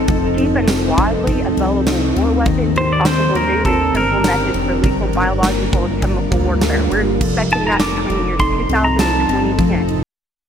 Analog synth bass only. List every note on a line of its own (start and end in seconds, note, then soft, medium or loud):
0.08 0.93 F1 loud
0.98 1.54 F1 medium
1.57 2.14 C2 loud
2.17 2.45 D2 loud
2.46 3.31 D#2 loud
3.35 3.92 D#2 medium
3.94 4.51 G1 loud
4.54 4.82 F1 medium
4.84 5.69 G1 loud
5.73 6.29 G1 medium
6.32 6.88 D2 medium
6.91 7.20 G1 medium
7.21 8.06 F1 loud
8.10 8.67 F1 loud
8.69 9.26 C2 medium
9.29 9.57 G1 medium
9.59 10.03 F1 loud